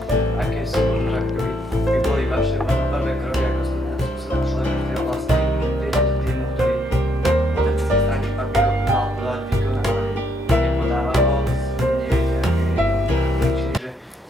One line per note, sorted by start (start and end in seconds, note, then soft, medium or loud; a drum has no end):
0.00 0.10 A3 soft
0.00 0.10 C4 soft
0.00 0.11 F4 soft
0.00 0.10 A4 soft
0.00 0.11 E5 medium
0.09 0.71 A1 medium
0.09 0.43 A2 medium
0.09 0.43 E3 medium
0.09 0.43 G3 medium
0.09 0.43 C4 medium
0.09 0.43 E4 medium
0.09 0.42 A4 medium
0.09 0.76 D5 medium
0.09 cajon bass medium
0.42 0.74 G3 soft
0.42 0.75 C4 soft
0.42 0.75 E4 soft
0.42 0.75 A4 soft
0.42 cajon bass medium
0.73 1.69 A1 medium
0.73 1.40 A2 medium
0.73 2.04 E3 medium
0.73 1.39 G3 medium
0.73 1.39 C4 medium
0.73 1.41 E4 medium
0.73 1.41 A4 medium
0.73 1.41 C5 medium
0.73 cajon slap loud
1.06 cajon slap soft
1.38 1.72 G3 medium
1.38 1.72 C4 medium
1.38 1.89 A4 medium
1.38 cajon bass medium
1.42 1.71 E4 medium
1.42 1.71 A4 medium
1.72 2.02 A1 medium
1.72 2.03 G3 soft
1.72 2.04 C4 soft
1.72 2.05 E4 soft
1.72 2.04 A4 soft
1.72 cajon bass medium
1.87 2.33 C5 medium
2.04 2.35 C2 medium
2.04 2.37 A2 medium
2.04 2.37 E3 medium
2.04 2.37 G3 medium
2.04 2.37 C4 medium
2.04 2.36 E4 medium
2.04 2.35 A4 medium
2.04 cajon slap medium
2.36 2.67 G1 medium
2.36 2.69 C4 soft
2.36 2.70 E4 soft
2.36 2.70 A4 soft
2.36 2.70 D5 medium
2.36 cajon slap soft
2.40 2.69 G3 soft
2.68 3.31 C2 medium
2.68 3.02 C3 medium
2.68 3.02 E3 medium
2.68 3.03 G3 medium
2.68 3.02 D4 medium
2.68 3.01 E4 medium
2.68 3.00 C5 medium
2.68 4.60 E5 medium
2.68 cajon bass medium
3.01 3.34 G3 soft
3.01 3.35 D4 soft
3.01 3.35 E4 soft
3.01 3.35 C5 soft
3.01 cajon slap soft
3.18 cajon slap soft
3.34 4.28 C2 medium
3.34 4.00 C3 medium
3.34 4.00 E3 medium
3.34 3.98 G3 medium
3.34 3.99 D4 medium
3.34 3.99 E4 medium
3.34 4.01 C5 medium
3.34 cajon slap loud
3.66 cajon slap soft
3.84 cajon slap soft
3.98 4.32 G3 medium
3.98 4.31 D4 medium
3.98 4.31 E4 medium
3.98 4.29 C5 medium
3.98 cajon bass medium
4.30 5.26 C2 medium
4.30 4.63 G3 soft
4.30 4.64 D4 soft
4.30 4.64 E4 soft
4.30 4.64 C5 medium
4.30 cajon slap soft
4.48 cajon slap soft
4.64 4.97 C3 medium
4.64 4.97 E3 medium
4.64 4.97 G3 medium
4.64 4.97 D4 medium
4.64 4.96 E4 medium
4.64 4.95 C5 medium
4.64 cajon slap soft
4.96 5.28 G3 soft
4.96 5.30 D4 soft
4.96 5.29 E4 soft
4.96 5.29 C5 soft
4.96 cajon slap medium
5.13 cajon slap medium
5.28 5.91 C2 medium
5.28 5.62 C3 medium
5.28 5.62 D#3 medium
5.28 7.90 D#3 medium
5.28 5.62 G3 medium
5.28 5.63 C4 medium
5.28 5.62 G4 medium
5.28 5.61 A#4 medium
5.28 5.97 D#5 medium
5.28 cajon bass loud
5.61 5.94 G3 soft
5.61 6.59 A#3 medium
5.61 5.94 C4 soft
5.61 5.95 G4 soft
5.61 5.95 A#4 soft
5.61 cajon slap soft
5.78 cajon slap soft
5.93 6.89 C2 medium
5.93 6.94 G3 medium
5.93 6.93 C4 medium
5.93 6.92 G4 medium
5.93 6.62 D5 medium
5.93 cajon slap loud
5.97 6.91 A#4 medium
6.27 7.97 C4 medium
6.27 cajon bass medium
6.59 7.23 A#3 medium
6.59 7.23 C5 medium
6.59 cajon bass medium
6.91 7.23 C2 medium
6.91 7.22 G3 soft
6.91 7.23 C4 soft
6.91 7.57 G4 medium
6.91 7.24 G4 soft
6.91 7.24 A#4 medium
6.91 cajon bass medium
7.23 7.55 D#2 medium
7.23 7.57 G3 medium
7.23 7.89 A#3 medium
7.23 7.57 C4 medium
7.23 7.56 G4 medium
7.23 7.55 A#4 medium
7.23 7.58 C5 medium
7.23 cajon slap loud
7.56 7.88 D2 medium
7.56 7.89 G3 soft
7.56 7.90 C4 soft
7.56 7.89 G4 soft
7.56 8.54 G4 medium
7.56 7.89 A#4 medium
7.56 7.91 A#4 medium
7.56 cajon slap soft
7.90 8.52 G1 medium
7.90 8.22 G3 medium
7.90 8.22 A#3 medium
7.90 8.23 D4 medium
7.90 8.23 G4 medium
7.90 8.21 A#4 medium
7.90 8.57 D5 medium
7.90 cajon slap soft
8.22 9.18 A#3 soft
8.22 8.55 D4 soft
8.22 8.55 G4 medium
8.22 8.55 A#4 soft
8.22 cajon slap soft
8.39 cajon slap soft
8.54 9.49 G1 medium
8.54 9.84 G3 medium
8.54 9.53 D4 medium
8.54 9.52 G4 medium
8.54 9.54 G4 medium
8.54 9.53 A#4 medium
8.54 8.89 F5 medium
8.54 cajon slap loud
8.87 10.56 D4 medium
8.87 9.49 G5 loud
8.87 cajon bass medium
9.04 cajon slap soft
9.19 9.85 A#3 medium
9.19 cajon slap soft
9.52 10.46 G1 medium
9.52 10.17 G4 medium
9.52 9.85 G4 soft
9.52 9.85 A#4 soft
9.52 cajon bass medium
9.56 9.85 D4 soft
9.84 10.17 G3 medium
9.84 10.82 A#3 medium
9.84 10.17 D4 medium
9.84 10.16 G4 medium
9.84 10.15 A#4 medium
9.84 cajon slap loud
10.16 10.50 D4 soft
10.16 11.14 G4 medium
10.16 10.50 G4 soft
10.16 10.49 A#4 medium
10.16 cajon slap soft
10.49 11.11 C2 medium
10.49 10.82 C3 medium
10.49 10.82 E3 medium
10.49 13.08 E3 medium
10.49 10.82 G3 medium
10.49 10.83 C4 medium
10.49 10.82 E4 medium
10.49 10.81 A#4 medium
10.49 11.18 E5 loud
10.49 cajon bass loud
10.82 11.13 G3 soft
10.82 11.78 A#3 medium
10.82 11.14 C4 soft
10.82 11.14 E4 soft
10.82 11.15 A#4 soft
10.82 cajon slap soft
10.98 cajon slap soft
11.14 12.08 C2 medium
11.14 12.13 G3 medium
11.14 12.12 C4 medium
11.14 12.10 E4 medium
11.14 12.12 G4 medium
11.14 12.09 A#4 medium
11.14 11.77 D5 loud
11.14 cajon slap loud
11.46 13.78 C4 medium
11.46 cajon bass medium
11.63 cajon slap soft
11.79 12.43 A#3 medium
11.79 12.81 C5 medium
11.79 cajon bass medium
12.10 12.42 C2 medium
12.10 12.42 G3 soft
12.10 12.43 C4 soft
12.10 12.44 E4 soft
12.10 12.77 G4 medium
12.10 12.44 A#4 medium
12.10 cajon bass medium
12.28 cajon slap soft
12.43 12.75 E2 medium
12.43 12.77 G3 medium
12.43 13.41 A#3 medium
12.43 12.76 C4 medium
12.43 12.76 E4 medium
12.43 12.75 A#4 medium
12.43 cajon slap loud
12.76 13.08 G1 medium
12.76 13.07 G3 soft
12.76 13.07 C4 soft
12.76 13.09 E4 soft
12.76 13.75 G4 medium
12.76 13.09 A#4 soft
12.76 13.78 E5 loud
12.76 cajon slap soft
13.08 13.71 C2 loud
13.08 13.42 C3 medium
13.08 13.42 E3 medium
13.08 13.78 E3 medium
13.08 13.42 G3 medium
13.08 13.41 C4 medium
13.08 13.40 E4 medium
13.08 13.40 A#4 medium
13.08 cajon slap soft
13.41 13.73 G3 soft
13.41 13.78 A#3 medium
13.41 13.74 C4 soft
13.41 13.75 E4 soft
13.41 13.74 A#4 medium
13.41 cajon bass loud
13.59 cajon slap soft
13.74 13.78 G3 medium